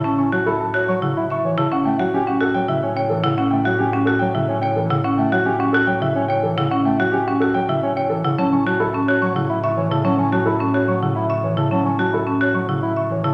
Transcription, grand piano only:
X:1
M:3/4
L:1/16
Q:1/4=108
K:Amix
V:1 name="Grand piano"
a c' a A a c c' f e c' c a | f g f G f A g e c g A f | f g f G f A g e c g A f | f g f G f A g e c g A f |
f g f G f A g e c g A f | a c' a A a c c' f e c' c a | a c' a A a c c' f e c' c a | a c' a A a c c' f e c' c a |]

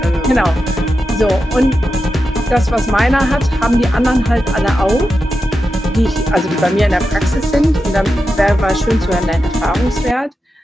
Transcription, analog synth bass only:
X:1
M:4/4
L:1/16
Q:1/4=142
K:Ebm
V:1 name="Analog synth bass" clef=bass
z E,,, E,,, E,,, z E,,, E,,, E,,, z E,,, E,,, E,,, z E,,, E,,, E,,, | z E,,, E,,, E,,, z E,,, E,,, E,,, z E,,, E,,, E,,, z E,,, E,,, E,,, | z E,,, E,,, E,,, z E,,, E,,, E,,, z E,,, E,,, E,,, z E,,, E,,, E,,, | z E,,, E,,, E,,, z E,,, E,,, E,,, z E,,, E,,, E,,, z4 |
z E,,, E,,, E,,, z E,,, E,,, E,,, z E,,, E,,, E,,, z E,,, E,,, E,,, | z E,,, E,,, E,,, z E,,, E,,, E,,, z E,,, E,,, E,,, z E,,, E,,, E,,, |]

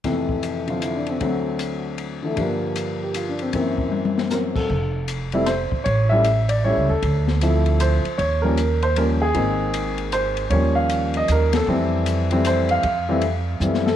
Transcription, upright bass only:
X:1
M:3/4
L:1/8
Q:"Swing" 1/4=155
K:F
V:1 name="Upright bass" clef=bass
z6 | z6 | z6 | z6 |
F,,,4- F,,, z | A,,,4- (3A,,, ^C,, _E,, | D,,4- D,, z | _E,,6 |
_A,,,6 | _E,,4 E,,2 | F,,6 | F,,4 _G,,2 |]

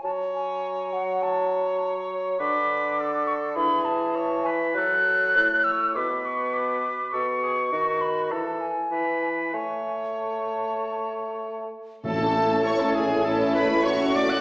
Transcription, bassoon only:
X:1
M:4/4
L:1/8
Q:1/4=101
K:F#dor
V:1 name="Bassoon" clef=bass
F,8 | [K:A] D,4 E,4 | F,2 A,,2 B,,4 | B,,2 ^D,2 E, z E,2 |
A,6- A, z | A,8 |]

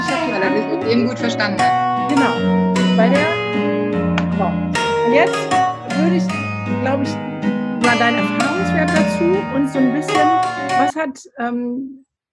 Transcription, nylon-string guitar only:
X:1
M:2/4
L:1/8
Q:1/4=77
K:Ebm
V:1 name="Nylon-string guitar"
E, [DEG] B,, [DEG] | =B,, [^A,=B,^D] ^F,, [^F,B,D] | B,, [A,B,=D] F,, [A,B,D] | E, [DEG] B,, [G,DE] |
A,, [A,CE] E, [A,CE] | B,, [A,B,=D] F,, [A,B,=d] | E, [DEG] B,, [DEG] |]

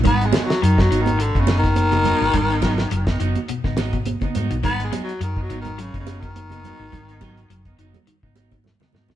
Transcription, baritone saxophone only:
X:1
M:4/4
L:1/8
Q:"Swing 16ths" 1/4=105
K:G#m
V:1 name="Baritone saxophone" clef=bass
(3B, G, F, (3D, F, D, (3=D, C, ^D,- D,2- | D,3 z4 z | (3B, G, F, (3D, F, D, (3C, C, D,- D,2- | D,3 z4 z |]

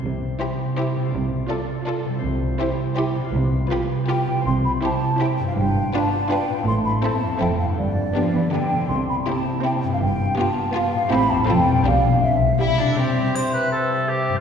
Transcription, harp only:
X:1
M:3/4
L:1/8
Q:1/4=163
K:C
V:1 name="Harp"
[C,G,Ec]6 | [C,A,Fd]6 | [C,G,Ec]6 | [C,G,FB]6 |
[C,G,Ec]6 | [G,,G,FB]6 | [A,,CEA]4 [F,,CEA]2 | [G,,B,DG]6 |
[C,CEG]6 | [G,,B,FG]6 | [A,,CEG]2 [F,,CFA]2 [B,,G,DG]2 | [C,G,CG]6 |
[C,G,EG]6 |]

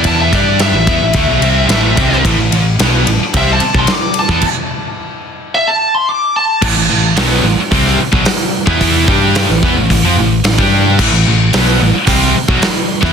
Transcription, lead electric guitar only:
X:1
M:4/4
L:1/16
Q:1/4=110
K:Am
V:1 name="Lead electric guitar"
a e d2 e12 | z8 e a2 c' d'2 a2 | z8 e a2 c' d'2 a2 | z16 |
z16 | z16 |]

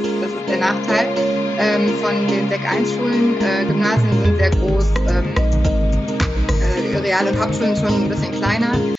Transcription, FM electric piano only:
X:1
M:4/4
L:1/16
Q:"Swing 16ths" 1/4=107
K:Ab
V:1 name="FM electric piano"
[A,DFB] z2 [A,DFB]3 [A,DFB]2 [A,DFB]3 [A,DFB] z [A,DFB] z2 | [A,DFB] z2 [A,DFB]3 [A,DFB]2 [A,DFB]3 [A,DFB] z [A,DFB] z2 | [A,CEB] z2 [A,CEB]3 [A,CEB]2 [A,CEB]3 [A,CEB] z [A,CEB] z2 | [A,CEB] z2 [A,CEB]3 [A,CEB]2 [A,CEB]3 [A,CEB] z [A,CEB] [A,DFB]2 |]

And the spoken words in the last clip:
Das ist der Nachteil. Ähm, von den Sek 1 Schulen, äh, Gymnasien sind sehr groß, ähm, äh, Real- und Hauptschulen schon ein bisschen kleiner.